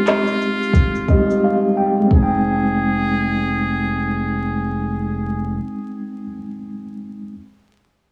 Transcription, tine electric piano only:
0.00 1.02 G#3 medium
0.00 1.04 C4 medium
0.00 1.06 D#4 medium
0.00 1.08 G4 medium
1.07 1.16 G3 soft
1.07 2.06 C4 soft
1.07 2.12 D#4 medium
1.07 1.41 D#5 medium
1.13 1.98 G#3 medium
1.13 2.13 G4 medium
1.44 1.75 F5 medium
1.77 2.09 G5 medium
2.00 6.24 G#3 medium
2.07 6.28 C4 medium
2.15 6.32 D#4 medium
2.23 6.35 G5 medium

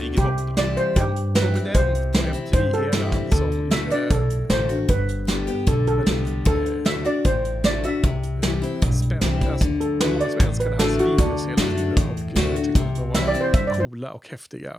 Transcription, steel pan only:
0.18 0.58 G4 medium
0.57 0.77 D5 medium
0.77 0.97 C5 medium
0.97 1.33 G4 medium
1.36 1.76 B4 medium
1.75 2.53 C5 medium
2.54 2.63 C5 medium
2.74 3.10 A4 medium
3.32 3.72 A4 medium
3.71 3.92 E5 medium
3.92 4.10 D5 medium
4.11 4.47 A4 medium
4.50 4.90 C5 medium
4.90 5.64 B4 medium
5.68 5.86 A4 medium
5.88 6.24 A4 medium
6.47 6.83 A4 medium
6.86 7.04 E5 medium
7.06 7.26 D5 medium
7.25 7.66 C5 medium
7.65 7.85 D5 medium
7.85 9.18 E5 medium
9.80 10.00 A4 medium
10.01 10.20 B4 medium
10.20 10.58 D5 medium
10.60 10.79 B4 medium
10.79 10.98 A4 medium
11.00 11.18 F#4 medium
11.19 11.95 D4 medium
13.15 13.28 E5 medium
13.28 13.41 D5 medium
13.41 13.54 C5 medium
13.54 13.67 E5 medium
13.67 13.80 D5 medium
13.80 13.85 C5 medium

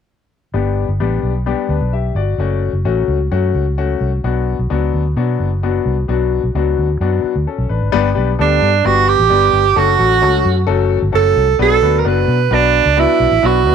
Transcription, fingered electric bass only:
0.54 0.83 G1 loud
0.89 0.98 G1 medium
1.00 1.20 A1 medium
1.23 1.53 B1 medium
1.69 1.79 D2 medium
1.81 2.11 B1 medium
2.15 2.35 G1 medium
2.38 2.68 F#1 loud
2.73 2.83 F#1 medium
2.85 3.05 A1 medium
3.08 3.28 C#2 medium
3.32 3.51 F#2 loud
3.54 3.94 C#2 medium
4.01 4.20 C2 medium
4.24 4.53 B1 medium
4.59 4.69 B1 medium
4.71 4.90 C#2 medium
4.94 5.13 D2 medium
5.17 5.36 B2 loud
5.40 5.79 F#1 medium
5.86 6.05 C2 medium
6.09 6.38 B1 medium
6.43 6.53 B1 medium
6.55 6.74 C#2 medium
6.78 6.97 D2 medium
7.00 7.20 F#2 loud
7.24 muted fingered electric bass stroke soft
7.36 7.45 D2 medium
7.58 7.68 B1 medium
7.70 7.79 A1 medium
7.82 7.91 G#1 medium
7.94 8.13 G1 loud
8.16 8.35 B1 medium
8.39 8.58 D2 medium
8.62 8.81 G2 loud
8.85 9.14 G1 loud
9.19 9.29 A1 loud
9.31 9.50 G1 loud
9.53 9.72 G1 medium
9.77 9.96 F#1 loud
9.99 10.22 A1 medium
10.22 10.41 C#2 medium
10.45 10.64 F#2 medium
10.68 10.97 F#1 loud
11.02 11.12 G1 medium
11.14 11.33 F#1 loud
11.36 11.56 C2 medium
11.59 11.78 B1 loud
11.82 12.01 D2 medium
12.05 12.24 F#1 medium
12.28 12.47 B2 loud
12.51 12.80 B1 loud
12.86 13.05 C#2 loud
13.20 13.29 B1 medium
13.31 13.41 A1 medium
13.43 13.66 B1 loud
13.66 13.74 D2 medium

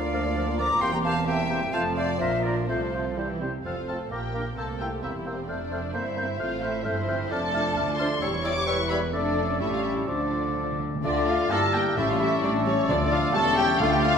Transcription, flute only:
0.00 0.58 F5 medium
0.59 0.83 D6 medium
0.81 0.93 C6 medium
0.94 0.99 A#5 medium
1.04 1.27 A5 medium
1.27 1.75 G5 medium
1.74 1.96 A5 loud
1.97 2.19 F5 medium
2.20 2.44 E5 medium
2.43 2.68 D5 medium
2.69 3.16 C5 medium
3.66 3.72 F6 soft
3.88 3.94 F6 soft
4.11 4.17 D6 soft
4.35 4.41 D6 soft
4.58 4.64 E6 soft
4.81 4.87 E6 soft
5.04 5.10 E6 soft
5.27 5.33 E6 soft
5.49 5.55 F6 soft
5.73 5.79 F6 soft
5.95 6.01 G6 soft
6.18 6.24 G6 soft
6.40 6.46 F6 medium
6.62 6.68 F6 soft
6.85 6.91 F6 medium
7.08 7.14 F6 soft
7.32 7.38 F6 medium
7.55 7.61 F6 medium
7.77 7.83 F6 medium
7.99 8.05 F6 medium
8.22 8.28 E6 medium
8.44 8.50 E6 medium
8.68 8.74 E6 medium
8.90 8.96 E6 medium
9.13 9.57 D6 medium
9.60 10.09 C#6 medium
10.08 10.80 D6 soft
11.05 11.53 D6 medium
11.52 11.99 E6 medium
11.98 12.89 C#6 medium
12.89 13.36 D6 medium
13.35 13.81 C#6 medium
13.80 14.18 D6 medium

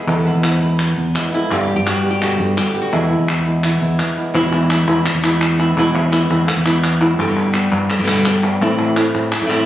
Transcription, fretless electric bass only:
0.07 0.33 E2 medium
0.34 0.93 E2 medium
0.97 1.14 E2 medium
1.51 1.76 G2 medium
1.77 2.36 G2 medium
2.40 2.56 G2 medium
2.93 3.18 E2 medium
3.19 3.78 E2 medium
3.82 3.99 E2 medium
4.35 4.85 E2 loud
4.88 5.05 E2 medium
5.15 5.73 E2 medium
5.77 6.27 E2 loud
6.30 6.47 E2 medium
6.57 7.15 E2 medium
7.19 7.69 G2 loud
7.72 7.89 G2 medium
7.99 8.57 G2 medium
8.61 9.11 A2 loud
9.15 9.31 A2 loud
9.42 9.66 A2 medium

